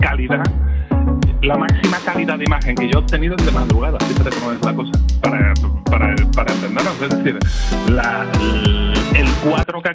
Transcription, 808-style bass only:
0.00 0.23 B1 loud
0.45 0.81 C#2 medium
0.92 1.15 D2 medium
1.23 1.46 F#1 loud
2.46 2.70 E1 loud
2.93 3.28 F#1 medium
3.39 3.63 G1 medium
3.70 3.94 A1 loud
4.94 5.18 B1 loud
5.40 5.76 C#2 medium
5.87 6.10 D2 medium
6.18 6.41 F#1 loud
7.41 7.77 E1 loud
7.88 8.00 E1 medium
8.34 8.58 B1 medium
8.65 9.01 A1 loud
9.11 9.35 B1 medium
9.58 9.63 A1 medium

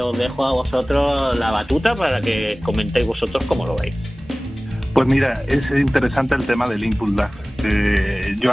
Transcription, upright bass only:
0.00 0.23 G2 medium
0.25 0.49 D3 medium
0.51 0.90 D2 medium
0.88 1.02 C2 medium
1.15 1.29 D2 medium
1.42 1.66 D#2 medium
1.70 1.93 E2 medium
2.10 2.33 G#2 medium
2.35 2.59 E3 medium
2.62 3.00 E2 medium
3.00 3.13 D2 medium
3.27 3.39 E2 medium
3.52 3.75 B1 medium
3.78 4.02 A1 medium
4.18 4.42 D2 medium
4.45 4.68 A2 medium
4.70 5.10 A1 medium
5.09 5.22 G1 medium
5.34 5.48 A1 medium
5.61 5.85 C2 medium
5.88 6.11 A1 medium
6.29 6.52 D2 medium
6.56 6.78 A2 medium
6.82 7.17 A1 medium
7.18 7.42 D2 medium
7.45 7.69 C2 medium
7.71 7.94 B1 medium
7.97 8.20 A#1 medium

